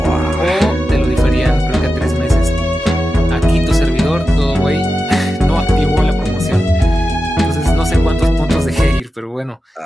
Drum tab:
HH |xxxxx-xxxxxxx-ox|xxxxx-xxxxxxx-ox|xxxxxxxxxxxxxxox|xxxxx-xxxxxxx-ox|
SD |----o-------o---|----o-------o---|----o--o----o---|----o-------o---|
T1 |----------------|----------------|-------------o--|----------------|
T2 |----------------|----------------|--------------o-|----------------|
FT |----------------|----------------|---------------o|----------------|
BD |------o-o-o-----|o-----o-o-o---o-|------o-o-o-----|o-----o-o-o---o-|